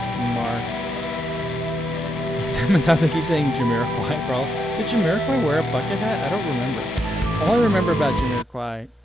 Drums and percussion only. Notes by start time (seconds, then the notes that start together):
6.97 kick, crash
7.22 kick, ride
7.45 snare, ride, tambourine
7.70 ride
7.94 ride
8.18 kick, ride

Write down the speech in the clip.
Mark. Mendoza keeps saying Jamiroquai for all. Did Jamiroquai wear a bucket hat? I don't remember. All I remember about Jamiroquai